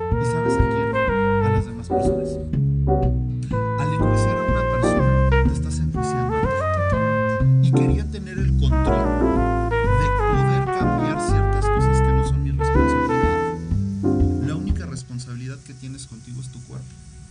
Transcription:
Already playing: trumpet A4
0.11 upright bass A#2, trumpet A#4
0.45 grand piano G3 C4 F4 A#4
0.59 upright bass A2
0.93 trumpet C5
1.07 upright bass G2, trumpet A#4
1.41 trumpet A4
1.56 upright bass F2
1.90 grand piano G3 B3 C#4 F#4
2.05 upright bass D#2, grand piano G3 B3 C#4 F#4
2.53 upright bass C#2
2.87 grand piano G3 B3 C#4 F#4
3.02 upright bass B1
3.51 upright bass A1, trumpet B4
3.99 upright bass G#1, grand piano F3 A#3 D#4 G4, trumpet C5
4.33 muted upright bass stroke
4.48 upright bass A#1
4.82 grand piano F3 A#3 D#4 G4, trumpet D5
4.97 upright bass C2, trumpet C5
5.31 trumpet A#4
5.45 upright bass D#2
5.94 upright bass D2, trumpet F#4
6.29 trumpet A4
6.43 upright bass F#2, trumpet C5
6.61 trumpet D#5
6.78 trumpet D5
6.92 upright bass A2, trumpet C5
7.40 upright bass C3
7.73 grand piano D3 G3 C4 F4 A4
7.88 upright bass D2
8.38 upright bass C2
8.71 trumpet D#4
8.86 upright bass A#1, grand piano G#3 C#4 F#4 A#4, trumpet E4
9.05 trumpet D4
9.20 grand piano G3 C4 F4 A4, trumpet E4
9.35 upright bass A1, trumpet F4
9.71 trumpet A#4
9.84 upright bass G1, trumpet B4
10.20 trumpet G#4
10.33 upright bass C2, trumpet G4
10.65 trumpet F#4, muted upright bass stroke
10.80 upright bass B1, grand piano G#3 B3 D4 F4, trumpet F4
10.99 trumpet D#4
11.14 trumpet F4, muted upright bass stroke
11.28 upright bass G1, trumpet G4
11.62 trumpet G#4
11.77 upright bass C2, trumpet A4
12.26 upright bass C#2
12.60 trumpet A4
12.75 upright bass D2, grand piano D3 G3 C4 E4, trumpet B4
13.09 trumpet A4
13.23 upright bass E2
13.71 upright bass G2
14.03 grand piano D3 G3 C4 F4
14.20 upright bass F2
14.69 upright bass E2

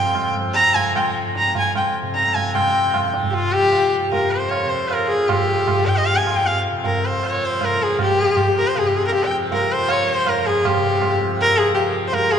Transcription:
Already playing: tanpura F2 C3 F3, sarangi G5
0.15 tabla na, tabla ge
0.35 tabla ge
0.40 tanpura F3
0.54 sarangi A#5, tabla te
0.74 sarangi G#5, tabla tin, tabla ge
0.95 tanpura F3, sarangi G5, tabla na, tabla ge
1.35 sarangi A#5, tabla te
1.47 tanpura F2
1.55 sarangi G#5, tabla tin, tabla ge
1.75 sarangi G5, tabla na, tabla ge
2.02 tanpura C3
2.15 sarangi A#5, tabla te
2.34 sarangi G#5, tabla tin, tabla ge
2.54 tanpura C3, sarangi G5, tabla na, tabla ge
2.94 tabla na, tabla ge
3.07 tanpura F3
3.14 tabla te
3.23 tabla ge
3.30 sarangi F4 G4, tabla tin
3.52 sarangi G4
3.60 tanpura F3
3.72 tabla tin
4.12 tanpura F2, sarangi A#4, tabla tin, tabla ge
4.31 sarangi C5
4.50 sarangi C#5, tabla na
4.65 tanpura C3
4.69 sarangi C5
4.89 sarangi A#4, tabla na
5.06 sarangi G#4 A#4
5.16 tanpura F3
5.28 sarangi G4, tabla na, tabla ge
5.68 tanpura F3, tabla na, tabla ge
5.87 sarangi G5, tabla ge
5.97 sarangi D#5
6.06 sarangi F5, tabla tin
6.17 tanpura F2, sarangi G#5
6.27 tabla na
6.37 sarangi G5
6.46 sarangi F5, tabla tin
6.71 tanpura C3
6.84 sarangi A#4, tabla tin, tabla ge
7.06 sarangi C5
7.22 tanpura F3, sarangi C#5, tabla na
7.45 sarangi C5
7.61 sarangi A#4, tabla na, tabla ge
7.74 tanpura F3
7.80 sarangi G#4, tabla ge
7.99 sarangi G4, tabla na, tabla ge
8.24 tanpura F2
8.37 tabla na, tabla ge
8.56 sarangi A#4, tabla ge
8.67 sarangi C5
8.75 tanpura C3, sarangi G#4, tabla tin
8.87 sarangi G4
8.97 sarangi G#4
9.07 sarangi A#4
9.12 sarangi G4, tabla tin
9.24 tanpura F3, sarangi G5
9.52 sarangi A#4, tabla tin, tabla ge
9.72 sarangi C5
9.77 tanpura F3
9.89 sarangi C#5, tabla na
10.09 sarangi C5
10.26 tanpura F2, sarangi A#4, tabla na, tabla ge
10.46 sarangi G#4, tabla ge
10.65 sarangi G4, tabla na, tabla ge
10.76 tanpura C3
11.02 tabla na, tabla ge
11.21 tabla ge
11.26 tanpura F3
11.39 sarangi A#4, tabla tin
11.57 sarangi G#4, tabla na
11.74 tanpura F3, sarangi G4, tabla tin
12.07 sarangi C5
12.13 sarangi A#4, tabla tin, tabla ge
12.25 tanpura F2
12.32 sarangi G#4, tabla na

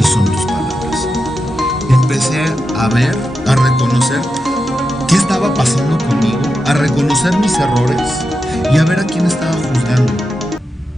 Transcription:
Already playing: analog synth pad A#3 F#4
0.04 analog synth pad D#3 F#3, synth pluck F#4, synth bell A#5, closed hi-hat
0.15 synth pluck A#3
0.26 synth pluck D#4, closed hi-hat
0.37 synth pluck F#4, closed hi-hat
0.48 synth pluck A#3, synth bell G#5, closed hi-hat
0.59 synth pluck D#4
0.70 synth pluck F#4, closed hi-hat
0.81 synth pluck A#3, closed hi-hat
0.92 synth pluck D#4, synth bell A#5, closed hi-hat
1.03 synth pluck F#4, closed hi-hat
1.14 synth pluck A#3, closed hi-hat
1.25 synth pluck D#4, closed hi-hat
1.37 synth pluck F#4, closed hi-hat
1.48 synth pluck A#3, closed hi-hat
1.59 synth pluck D#4, synth bell C6, closed hi-hat
1.70 synth pluck F#4, closed hi-hat
1.81 synth pluck G#3, analog synth pad G#3 C4 F4, closed hi-hat
1.92 synth pluck C4
2.03 synth pluck D#4, closed hi-hat
2.14 synth pluck G#3, closed hi-hat
2.25 synth pluck C4, closed hi-hat
2.36 synth pluck D#4
2.47 synth pluck G#3, closed hi-hat
2.58 synth pluck C4, closed hi-hat
2.69 synth pluck D#4, closed hi-hat
2.80 synth pluck G#3, closed hi-hat
2.91 synth pluck C4, closed hi-hat
3.02 synth pluck D#4, closed hi-hat
3.13 synth pluck G#3, closed hi-hat
3.24 synth pluck C4, closed hi-hat
3.35 synth pluck D#4, closed hi-hat
3.46 synth pluck G#3, closed hi-hat
3.57 analog synth pad C#3 A#3, synth pluck A#3, synth bell C6, closed hi-hat
3.68 synth pluck C4
3.79 synth pluck C#4, closed hi-hat
3.90 synth pluck A#3, closed hi-hat
4.01 synth pluck C4, synth bell A#5, closed hi-hat
4.12 synth pluck C#4
4.23 synth pluck A#3, closed hi-hat
4.34 synth pluck C4, closed hi-hat
4.45 synth pluck C#4, synth bell C6, closed hi-hat
4.56 synth pluck A#3, closed hi-hat
4.67 synth pluck C4, closed hi-hat
4.78 synth pluck C#4, closed hi-hat
4.89 synth pluck A#3, closed hi-hat
5.01 synth pluck C4, closed hi-hat
5.12 synth pluck C#4, synth bell C#6, closed hi-hat
5.23 synth pluck A#3, closed hi-hat
5.34 analog synth pad G#3 F#4, synth pluck A#3, closed hi-hat
5.45 synth pluck C#4
5.56 synth pluck G#3, closed hi-hat
5.67 synth pluck A#3, closed hi-hat
5.78 synth pluck C#4, closed hi-hat
5.89 synth pluck G#3
6.00 synth pluck A#3, closed hi-hat
6.11 synth pluck C#4, closed hi-hat
6.22 synth pluck G#3, closed hi-hat
6.33 synth pluck A#3, closed hi-hat
6.44 synth pluck C#4, closed hi-hat
6.55 synth pluck G#3, closed hi-hat
6.66 synth pluck A#3, closed hi-hat
6.77 synth pluck C#4, closed hi-hat
6.88 synth pluck G#3, closed hi-hat
6.99 synth pluck A#3, closed hi-hat
7.10 analog synth pad D#3 F#3 F#4, synth pluck F#4, synth bell A#5, closed hi-hat
7.21 synth pluck A#3
7.32 synth pluck D#4, closed hi-hat
7.43 synth pluck F#4, closed hi-hat
7.54 synth pluck A#3, synth bell G#5, closed hi-hat
7.65 synth pluck D#4
7.76 synth pluck F#4, closed hi-hat
7.87 synth pluck A#3, closed hi-hat
7.98 synth pluck D#4, synth bell F#5, closed hi-hat
8.09 synth pluck F#4, closed hi-hat
8.20 synth pluck A#3, closed hi-hat
8.31 synth pluck D#4, closed hi-hat
8.42 synth pluck F#4, closed hi-hat
8.53 synth pluck A#3, closed hi-hat
8.64 synth pluck D#4, synth bell D#5, closed hi-hat
8.76 synth pluck F#4, closed hi-hat
8.87 analog synth pad G#3 C4 F4, synth pluck G#3, closed hi-hat
8.98 synth pluck C4, closed hi-hat
9.09 synth pluck D#4, closed hi-hat
9.20 synth pluck G#3, closed hi-hat
9.31 synth pluck C4, closed hi-hat
9.42 synth pluck D#4, closed hi-hat
9.53 synth pluck G#3, closed hi-hat
9.64 synth pluck C4, closed hi-hat
9.75 synth pluck D#4, closed hi-hat
9.86 synth pluck G#3, closed hi-hat
9.97 synth pluck G#4, closed hi-hat
10.08 synth pluck G#3, closed hi-hat
10.19 synth pluck D#4, closed hi-hat
10.30 synth pluck G#3, closed hi-hat
10.41 synth pluck G#3, closed hi-hat
10.52 synth pluck D#4, closed hi-hat

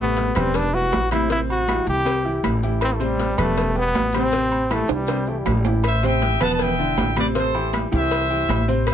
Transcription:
Already playing: upright bass A1
0.00 grand piano C3 A3 A4, trombone B3
0.16 cowbell, high conga, low timbale, maracas
0.35 upright bass E1, grand piano G3 G4 B4, trombone C4, cowbell, high conga, low conga, low agogo, claves, maracas
0.54 trombone D4, cowbell, high conga, low conga, low agogo, maracas
0.74 grand piano G3 E4 B4, trombone F#4, high conga, maracas
0.92 upright bass A1, cowbell, high conga, low timbale, low agogo, maracas
1.11 grand piano C3 C4 C5, trombone E4, cowbell, high conga, low agogo, claves, maracas
1.29 grand piano C3 C4 C5, trombone E4, cowbell, maracas
1.50 trombone F#4, high conga, low agogo, maracas
1.68 grand piano E3 E4 G4, cowbell, high conga, low timbale, low agogo, claves, maracas
1.87 upright bass C2, trombone G4, high conga, maracas
2.05 grand piano C3 C4 C5, cowbell, high conga, low agogo, maracas
2.24 grand piano E3 E4 G4, high conga, maracas
2.43 upright bass A1, cowbell, high conga, low timbale, low agogo, claves, maracas
2.63 grand piano E3 E4 G4, maracas
2.81 trombone C4, cowbell, high conga, low agogo, claves, maracas
2.94 trombone A3
3.00 grand piano C3 C4 C5, high conga, low agogo, maracas
3.04 trombone G3
3.19 cowbell, high conga, low timbale, maracas
3.38 upright bass E1, grand piano G3 G4 B4, trombone A3, cowbell, high conga, low conga, low agogo, claves, maracas
3.57 cowbell, high conga, low conga, low agogo, maracas
3.75 grand piano G3 G4 B4, trombone B3, high conga, maracas
3.94 upright bass A1, cowbell, high conga, low timbale, low agogo, maracas
4.12 grand piano C3 C4 C5, cowbell, high conga, low agogo, claves, maracas
4.16 trombone C4
4.31 grand piano C3 C4 C5, cowbell, high conga, maracas
4.50 high conga, low agogo, maracas
4.70 grand piano E3 E4 G4, trombone A3, cowbell, high conga, low timbale, low agogo, claves, maracas
4.88 upright bass C2, high timbale, maracas
4.92 trombone G3
5.07 grand piano C3 C4 C5, cowbell, high timbale, low agogo, maracas
5.26 grand piano E3 E4 G4, trombone A3, high conga, maracas
5.39 trombone G3
5.45 upright bass A1, trombone F#3, cowbell, high conga, low timbale, low agogo, claves, maracas
5.57 trombone G3
5.64 grand piano E3 E4 G4, high conga, low timbale, maracas
5.83 trumpet section C5 E5, cowbell, high conga, low agogo, claves, maracas
6.03 grand piano C3 C4 C5, trumpet section E5 G5, high conga, low agogo, maracas
6.22 grand piano E3 E4 G4, cowbell, high conga, low timbale, maracas
6.40 upright bass E1, grand piano B2 B3 B4, trumpet section F#5 A5, cowbell, high conga, low conga, low agogo, claves, maracas
6.54 trumpet section A5
6.59 trumpet section E5 G5, cowbell, high conga, low conga, low agogo, maracas
6.78 grand piano D3 D4 E4, high conga, maracas
6.97 upright bass A1, cowbell, high conga, low timbale, low agogo, maracas
7.16 grand piano C3 C4 C5, trumpet section B4 D5, cowbell, high conga, low agogo, claves, maracas
7.35 grand piano C3 C4 C5, trumpet section A4 C5, cowbell, maracas
7.54 grand piano E3 E4 G4, high conga, low agogo, maracas
7.73 cowbell, high conga, low timbale, low agogo, claves, maracas
7.91 upright bass C2, grand piano E3 E4 G4, trumpet section C5 E5, high conga, maracas
8.11 cowbell, high conga, low agogo, maracas
8.30 grand piano E3 E4 G4, high conga, maracas
8.48 upright bass A1, cowbell, high conga, low timbale, low agogo, claves, maracas
8.68 grand piano C3 C4 C5, maracas
8.87 trumpet section C5 E5, cowbell, high conga, low agogo, claves, maracas

